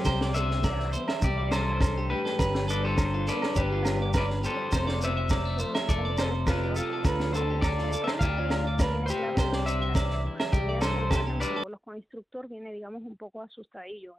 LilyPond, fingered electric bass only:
\new Staff \with { instrumentName = "Fingered electric bass" } { \clef bass \time 4/4 \key c \major \tempo 4 = 103 c,2 c,2 | g,,2 g,,2 | f,,2 f,,2 | d,2 d,2 |
c,2 c,2 | }